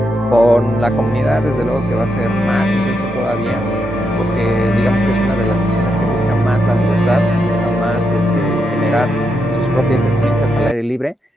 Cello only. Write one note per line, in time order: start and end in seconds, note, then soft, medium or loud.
0.62 1.60 D3 medium
1.58 2.05 F3 medium
2.04 3.50 G3 loud
3.97 4.48 F3 medium
4.47 5.45 G3 loud
5.43 5.94 F3 medium
5.93 6.43 D3 medium
6.41 7.86 F3 loud
7.90 8.39 F3 medium
8.37 9.34 D3 medium
9.33 10.31 C3 medium
10.30 10.71 D3 loud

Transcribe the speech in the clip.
con la comunidad, desde luego que va a ser más intenso todavía, porque digamos que es una de las secciones que busca más la libertad, que busca más este, el generar sus propias experiencias al aire libre,